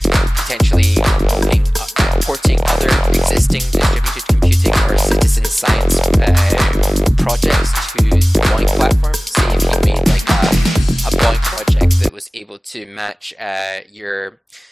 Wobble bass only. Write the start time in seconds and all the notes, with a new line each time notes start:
0.04 F1
0.96 G#1
1.19 G1
1.99 F1
2.45 D#1
2.91 F1
3.73 F1
4.66 G#1
4.89 G1
5.68 F1
5.91 F1
6.50 F1
6.73 G1
7.42 F1
8.35 G#1
8.58 G1
9.37 F1
9.60 F1
10.42 F1
11.12 F1
12.04 G#1